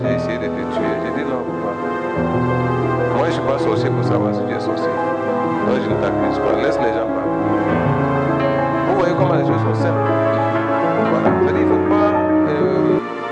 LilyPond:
<<
  \new Staff \with { instrumentName = "Grand piano" } { \time 3/4 \key e \major \tempo 4 = 99 dis''4 e''4 r4 | r2. | r2. | r2. |
r2. | \key a \lydian r2. | r2. | }
  \new Staff \with { instrumentName = "Grand piano" } { \time 3/4 \key e \major e,8 <b gis'>8 <e b gis'>8 <b gis'>8 <e b gis'>8 <b gis'>8 | e,16 b,16 b16 gis'16 e'16 b'16 gis''16 e'16 b16 e16 b,16 e16 | gis,16 gis16 b16 gis'16 e'16 b'16 gis''16 e'16 b16 e16 gis16 e16 | cis,16 gis,16 cis'16 gis'16 e'16 cis''16 gis''16 e'16 cis'16 e16 gis,16 e16 |
e,16 cis16 cis'16 gis'16 e'16 cis''16 gis''16 e'16 cis'16 e16 cis16 e16 | \key a \lydian a,16 a16 cis'16 gis'16 e'16 cis''16 gis''16 e'16 cis'16 e16 a16 e16 | fis,16 fis16 dis'16 a'16 dis'16 dis''16 a''16 dis'16 dis16 fis16 dis16 fis16 | }
>>